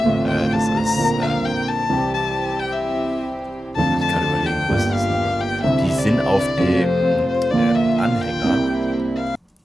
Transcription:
<<
  \new Staff \with { instrumentName = "Violin" } { \time 4/4 \key c \mixolydian \tempo 4 = 128 e''8 g''8 a''8 bes''4 f''8 g''8 a''8~ | a''8 a''4 g''16 e''4 r4 r16 | a''8 a''4 g''4 f''4 g''8 | e''8 e''16 d''4.~ d''16 c''4 c''8 |
d''8 e''8 f''8 g''4. r8 f''8 | }
  \new Staff \with { instrumentName = "String section" } { \time 4/4 \key c \mixolydian <a, c' d' f'>2 <c' d' bes'>2 | <c' e' g'>1 | <d' f' a'>2 <bes f' g'>2 | <c' d' e'>2 <a c' f'>2 |
<bes d' f'>2 <bes c' e'>2 | }
  \new Staff \with { instrumentName = "Grand piano" } { \clef bass \time 4/4 \key c \mixolydian <a,, a, d a c' f'>2 <bes,, bes, d bes c' f'>2 | <c, c e g c' g'>1 | <f, d f a c' f'>2 <g,, g, d g bes f'>2 | <c, c d g c' e'>2 <f, c f a f'>2 |
<bes,, bes, d f bes f'>2 <c, c g bes e'>2 | }
>>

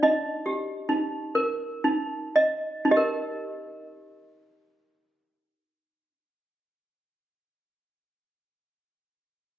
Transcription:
\new Staff \with { instrumentName = "Toy piano" } { \time 3/4 \key ees \major \tempo 4 = 54 << { ees''2~ ees''8 r8 | <ees' g' bes' ees''>2.~ | <ees' g' bes' ees''>2. | } \\ { ees'8 g'8 ees'8 bes'8 ees'8 ees''8 | r2. | r2. | } >> }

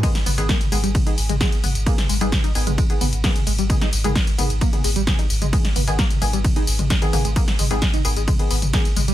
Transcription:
<<
  \new Staff \with { instrumentName = "Synth stab" } { \time 4/4 \key gis \minor \tempo 4 = 131 <dis b gis'>16 r8 <dis b gis'>8 r16 <dis b gis'>8 r16 <dis b gis'>8 r16 <dis b gis'>16 r8. | <dis b gis'>16 r8 <dis b gis'>8 r16 <dis b gis'>8 r16 <dis b gis'>8 r16 <dis b gis'>16 r8. | <dis b gis'>16 r8 <dis b gis'>8 r16 <dis b gis'>8 r16 <dis b gis'>8 r16 <dis b gis'>16 r8. | <dis b gis'>16 r8 <dis b gis'>8 r16 <dis b gis'>8 r16 <dis b gis'>8 r8 <dis b gis'>16 <dis b gis'>8 |
<dis b gis'>16 r8 <dis b gis'>8 r16 <dis b gis'>8 r16 <dis b gis'>8 r16 <dis b gis'>16 r8. | }
  \new Staff \with { instrumentName = "Synth arpeggio sound" } { \clef bass \time 4/4 \key gis \minor gis16 r16 b16 r16 ais16 r16 gis16 g16 r16 dis'16 r16 gis16 gis16 r16 b16 r16 | ais16 r16 gis16 g16 r16 dis'16 r16 gis16 gis16 r16 b16 r16 ais16 r16 gis16 g16 | r16 dis'16 r16 gis16 gis16 r16 b16 r16 ais16 r16 gis16 g16 r16 dis'16 r16 gis16 | gis16 r16 b16 r16 ais16 r16 gis16 g16 r16 dis'16 r16 gis16 gis16 r16 ais16 gis16 |
ais16 r16 gis16 g16 r16 dis'16 r16 gis16 gis16 r16 b16 r16 ais16 r16 gis16 g16 | }
  \new Staff \with { instrumentName = "Sub bass" } { \clef bass \time 4/4 \key gis \minor r8 gis,,16 gis,,16 r8 gis,,16 gis,,16 r8 gis,,16 gis,,16 r8 gis,,16 gis,,16 | r8 gis,,16 gis,,16 r8 gis,,16 gis,,16 r8 gis,,16 gis,,16 r8 gis,,16 gis,,16 | r8 gis,,16 gis,,16 r8 gis,,16 gis,,16 r8 gis,,16 gis,,16 r8 gis,,16 gis,,16 | r8 gis,,16 gis,,16 r8 gis,,16 gis,,16 r8 gis,,16 gis,,16 r8 gis,,16 gis,,16 |
r8 gis,,16 gis,,16 r8 gis,,16 gis,,16 r8 gis,,16 gis,,16 r8 gis,,16 gis,,16 | }
  \new DrumStaff \with { instrumentName = "Drums" } \drummode { \time 4/4 <hh bd cymr tamb>16 <hh sn tamb>16 <hho tamb toml>16 <hh tamb>16 <hh bd cymr sn tamb>16 <hh tamb toml>16 <hho tamb>16 <hh tamb>16 <hh bd cymr tamb toml>16 hh16 <hho tamb>16 <hh tamb toml>16 <hh bd cymr sn tamb>16 <hh tamb>16 <hho tamb toml>16 <hh tamb>16 | <hh bd cymr tamb>16 <hh sn tamb toml>16 <hho tamb>16 <hh tamb>16 <hh bd cymr sn tamb toml>16 <hh tamb>16 <hho tamb>16 <hh tamb toml>16 <hh bd cymr tamb>16 hh16 <hho tamb toml>16 <hh tamb>16 <hh bd cymr sn tamb>16 <hh tamb toml>16 <hho tamb>16 <hh tamb>16 | <hh bd cymr tamb toml>16 <hh sn tamb>16 <hho tamb>16 <hh tamb toml>16 <hh bd cymr sn tamb>16 <hh tamb>16 <hho tamb toml>16 <hh tamb>16 <hh bd cymr tamb>16 <hh toml>16 <hho tamb>16 <hh tamb>16 <hh bd cymr sn tamb toml>16 <hh tamb>16 <hho tamb>16 <hh tamb toml>16 | <hh bd cymr tamb>16 <hh sn tamb>16 <hho tamb toml>16 <hh tamb>16 <hh bd cymr sn tamb>16 <hh tamb toml>16 <hho tamb>16 <hh tamb>16 <hh bd cymr tamb toml>16 hh16 <hho tamb>16 <hh tamb toml>16 <hh bd cymr sn tamb>16 <hh tamb>16 <hho tamb toml>16 <hh tamb>16 |
<hh bd cymr tamb>16 <hh sn tamb>16 <hho tamb toml>16 <hh tamb>16 <hh bd cymr sn tamb>16 <hh tamb toml>16 <hho tamb>16 <hh tamb>16 <hh bd cymr tamb toml>16 hh16 <hho tamb>16 <hh tamb toml>16 <hh bd cymr sn tamb>16 <hh tamb>16 <hho tamb toml>16 <hh tamb>16 | }
>>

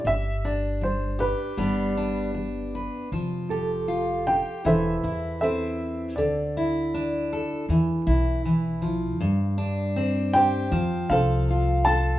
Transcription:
<<
  \new Staff \with { instrumentName = "Upright piano" } { \time 4/4 \key g \mixolydian \tempo 4 = 79 << { e''8 d''8 c''8 b'2 r8 | r4. g''8 e''4 e''4 | d''2.~ d''8 r8 | r4. g''4 f''4 a''8 | } \\ { r1 | r2 <a' c''>4 <a' c''>4 | a'2.~ a'8 r8 | r4. c''4 <a' c''>4. | } >> }
  \new Staff \with { instrumentName = "Clean electric guitar" } { \time 4/4 \key g \mixolydian r1 | r8 a'4. r2 | r1 | r1 | }
  \new Staff \with { instrumentName = "Steel-string acoustic guitar" } { \time 4/4 \key g \mixolydian << { g'8 d'4 g'8 <g b d'>8 d'4 b'8 | r8 g'8 f'8 g'8 r8 e'8 c'4 | r8 e'8 d'8 a'8 r8 e'4. | r8 d'8 c'8 g'8 r8 a'8 f'8 a'8 | } \\ { g,4 g4 g,4 g4 | f2 e2 | d2 e4 e8 f8 | g,2 f2 | } >> }
  \new Staff \with { instrumentName = "Upright bass" } { \clef bass \time 4/4 \key g \mixolydian g,,2 g,,2 | f,,2 e,,8 e,4. | d,2 e,8 b,,4. | g,2 f,8 c,4. | }
>>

